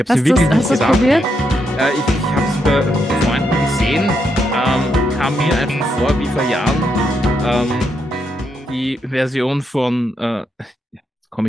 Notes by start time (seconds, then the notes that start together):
0.34 G#1 C#3 G#3 B3 C#4 F#4 A#4 B4 C#5, kick, closed hi-hat, muted conga
0.52 muted clean electric guitar stroke, closed hi-hat
0.65 muted clean electric guitar stroke, open hi-hat, muted conga
0.80 G#2 C#4 F#4 B4, closed hi-hat
0.92 muted clean electric guitar stroke, kick, snare, clap, closed hi-hat, high conga
1.10 G#2, muted clean electric guitar stroke, closed hi-hat
1.23 C#4 F#4 B4, open hi-hat
1.38 C#2 C#4 F#4 B4, closed hi-hat
1.50 B1, muted clean electric guitar stroke, kick, clap, closed hi-hat, muted conga
1.66 muted clean electric guitar stroke, closed hi-hat
1.79 C#4 F#4 B4, open hi-hat
1.95 C#4 F#4 B4, closed hi-hat
2.07 G#1, muted clean electric guitar stroke, kick, snare, clap, closed hi-hat, high conga
2.23 C#4 F#4 B4, closed hi-hat
2.37 G1 C#4 F#4 B4, open hi-hat, high conga
2.52 muted clean electric guitar stroke, closed hi-hat
2.64 G#1 G#3 C#4 F#4 A#4 B4 C#5 F5, kick, closed hi-hat, muted conga
2.81 muted clean electric guitar stroke, closed hi-hat
2.94 muted clean electric guitar stroke, open hi-hat, muted conga
3.10 D#2 C#4 F#4 B4, closed hi-hat
3.21 B1, kick, snare, clap, closed hi-hat, high conga
3.38 muted clean electric guitar stroke, closed hi-hat
3.51 C#2 C#4 F#4 B4, open hi-hat
3.67 C#4 F#4 B4, closed hi-hat
3.79 G#2, kick, clap, closed hi-hat, muted conga
3.96 muted clean electric guitar stroke, closed hi-hat
4.08 C#4 F#4 B4, open hi-hat, low conga
4.23 G#1, muted clean electric guitar stroke, closed hi-hat
4.36 C#5 A#5, muted clean electric guitar stroke, kick, snare, clap, closed hi-hat, high conga
4.51 C#4 F#4 A#4 B4 F#5, closed hi-hat
4.65 C2 C#4 F#4 B4, open hi-hat, high conga
4.80 F#4 D#5, muted clean electric guitar stroke, closed hi-hat
4.92 C#2 C#3 D#3 B3 D#4 F4 F#4 B4, kick, closed hi-hat, muted conga
5.02 F#4
5.10 muted clean electric guitar stroke, closed hi-hat
5.23 muted clean electric guitar stroke, open hi-hat, muted conga
5.38 C#3 D#4 F#4 B4, closed hi-hat
5.51 muted slap bass stroke, kick, snare, clap, closed hi-hat, high conga
5.67 C#3, muted clean electric guitar stroke, closed hi-hat
5.80 D#4 F#4 B4, open hi-hat, muted conga
5.96 D#2 D#4 F#4 B4, closed hi-hat
6.09 C#2, kick, clap, closed hi-hat, muted conga
6.25 muted clean electric guitar stroke, closed hi-hat
6.38 D#4 F#4 B4, open hi-hat
6.54 muted clean electric guitar stroke, closed hi-hat
6.66 B1, muted clean electric guitar stroke, kick, snare, clap, closed hi-hat, high conga
6.82 D#4 F#4 B4, closed hi-hat
6.95 C2 D#4 F#4 B4, open hi-hat, high conga
7.10 muted clean electric guitar stroke, closed hi-hat
7.23 C#2 C#3 B3 D#4 F#4 B4, kick, closed hi-hat, muted conga
7.39 muted clean electric guitar stroke, closed hi-hat
7.52 muted clean electric guitar stroke, open hi-hat, muted conga
7.68 G#2 D#4 F#4 B4, closed hi-hat
7.80 D#2, muted clean electric guitar stroke, kick, snare, clap, closed hi-hat, high conga
7.98 muted clean electric guitar stroke, closed hi-hat
8.11 F#2 D#4 F#4 B4, open hi-hat
8.26 D#4 F#4 B4, closed hi-hat
8.39 C#3, kick, clap, closed hi-hat, muted conga
8.55 muted clean electric guitar stroke, closed hi-hat
8.67 D#4 F#4 B4, open hi-hat, low conga
8.83 C#2, muted clean electric guitar stroke, closed hi-hat
8.97 muted clean electric guitar stroke, kick, snare, clap, closed hi-hat, high conga
9.12 A#1 D#4 F#4 B4, closed hi-hat, high conga
9.25 B1 D#4 F#4 B4, open hi-hat, high conga
9.42 C2, closed hi-hat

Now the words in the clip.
habe es mir wirklich nicht gedacht. Probiert? Äh, ich ich habe es bei Freunden gesehen, ähm, kam mir einfach vor wie vor Jahren ähm, die Version von, äh, komme